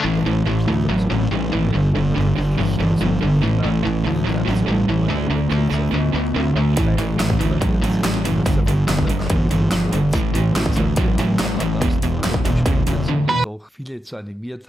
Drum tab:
HH |----------------|----------------|----------------|----------------|
SD |----------------|----------------|----------------|----------------|
BD |----------------|----------------|----------------|----------------|

HH |x-x-x-x-x-x-x-x-|x-x-x-x-x-x-x-x-|x-x-x-x-x-x-x-x-|x-x-x-x-x-x-----|
SD |----o-------o---|----o--o----o---|----o-------o---|----o-----------|
BD |o----o--o-------|o----o--o-------|o----o--o-------|o----o--o-------|